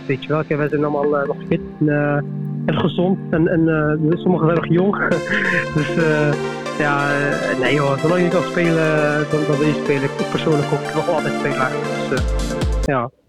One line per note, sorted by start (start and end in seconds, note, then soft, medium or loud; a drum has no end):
0.00 1.57 E3 medium
0.00 3.31 G3 medium
0.00 1.55 C4 medium
0.00 3.31 G4 medium
0.59 cross-stick medium
1.03 cross-stick medium
1.25 cross-stick medium
1.58 3.33 D3 medium
1.58 3.33 A#3 medium
2.80 cross-stick medium
3.35 5.10 D3 medium
3.35 5.10 A3 medium
3.35 6.84 F4 medium
3.35 5.10 A4 medium
4.12 cross-stick medium
4.56 cross-stick medium
4.78 cross-stick medium
5.11 6.86 D3 medium
5.11 6.86 A#3 medium
5.11 5.18 F4 medium
5.11 5.33 C5 medium
5.11 5.33 C5 loud
5.11 8.61 C5 medium
5.33 5.37 C5 loud
5.44 5.51 A#4 medium
5.44 5.66 C5 medium
5.67 5.71 C5 loud
5.78 5.92 C5 medium
5.89 5.95 F4 medium
6.00 6.22 A#4 medium
6.00 6.06 C5 medium
6.11 6.17 A#4 loud
6.22 6.32 F4 medium
6.33 6.55 G4 medium
6.33 cross-stick medium
6.44 6.50 A#4 medium
6.66 6.88 C5 medium
6.66 6.72 D5 loud
6.88 8.63 E3 medium
6.88 8.63 C4 medium
6.88 6.95 E4 medium
6.88 10.37 G4 medium
6.99 7.21 E5 medium
7.10 7.14 C5 loud
7.21 7.28 G4 medium
7.32 7.54 E5 medium
7.43 7.47 C5 loud
7.65 7.72 E4 medium
7.65 7.87 E5 medium
7.65 cross-stick medium
7.76 7.83 C5 medium
7.87 7.94 G4 loud
7.98 8.08 E4 medium
7.98 8.20 E5 medium
8.09 cross-stick medium
8.20 8.27 G4 medium
8.31 8.53 C5 medium
8.31 cross-stick medium
8.42 8.49 E5 loud
8.64 12.14 D3 medium
8.64 10.39 A#3 medium
8.64 8.71 G4 medium
8.64 10.39 D5 medium
8.64 8.86 D5 loud
8.86 8.90 D5 loud
8.97 9.04 A#4 medium
8.97 9.19 D5 medium
9.19 9.23 D5 medium
9.31 9.45 D5 medium
9.42 9.48 G4 medium
9.53 9.75 C5 loud
9.53 9.75 C5 medium
9.53 9.59 D5 medium
9.64 9.70 A#4 loud
9.75 9.85 G4 medium
9.86 10.08 A4 loud
9.86 10.08 A4 medium
9.86 cross-stick medium
9.97 10.03 A#4 loud
10.19 10.41 D5 medium
10.19 10.25 G5 loud
10.41 12.16 A3 medium
10.41 12.16 F4 medium
10.41 10.47 F4 medium
10.41 12.16 D5 medium
10.52 10.74 F5 medium
10.63 10.67 D5 loud
10.63 cross-stick medium
10.74 10.81 A4 medium
10.85 11.07 G5 medium
10.85 11.07 G5 loud
10.96 11.00 D5 loud
11.18 11.25 F4 medium
11.18 11.40 F5 medium
11.18 11.40 F5 loud
11.18 cross-stick medium
11.29 11.36 D5 medium
11.29 swell medium
11.40 11.47 A4 loud
11.51 11.61 F4 medium
11.51 11.73 E5 medium
11.51 11.73 E5 loud
11.62 cross-stick medium
11.73 11.80 A4 loud
11.84 12.06 C5 medium
11.84 cross-stick medium
11.95 12.02 F5 loud
12.17 12.86 D3 medium
12.17 12.86 A#3 medium
12.17 12.86 C4 medium
12.17 12.86 F4 medium
12.17 12.24 F4 medium
12.17 12.39 A4 medium
12.17 12.39 C5 loud
12.17 kick loud
12.17 snare soft
12.17 closed hi-hat medium
12.28 closed hi-hat medium
12.39 12.57 A#1 loud
12.39 12.43 C5 loud
12.39 open hi-hat loud
12.50 12.72 A4 medium
12.50 12.57 A#4 medium
12.50 12.72 C5 medium
12.50 12.72 C5 loud
12.50 closed hi-hat medium
12.61 kick loud
12.61 snare soft
12.61 closed hi-hat medium
12.72 12.76 C5 loud
12.72 closed hi-hat soft